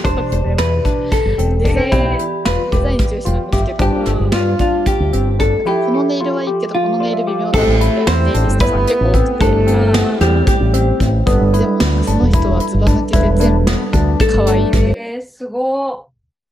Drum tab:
CC |-------|-------|-------|-------|
HH |xxxxxxx|xxxxxxx|xxxxxxx|-------|
SD |--o-o--|--o-o-o|-oo----|-------|
BD |o--oo-o|o--oo-o|o--oo-o|-------|

CC |x------|-------|-------|-------|
HH |-xxxxxx|xxxxxxx|xxxxxxx|xxxxxxx|
SD |--o----|--oo---|--o----|--o---o|
BD |o---o-o|o---o-o|o---o-o|o--oo-o|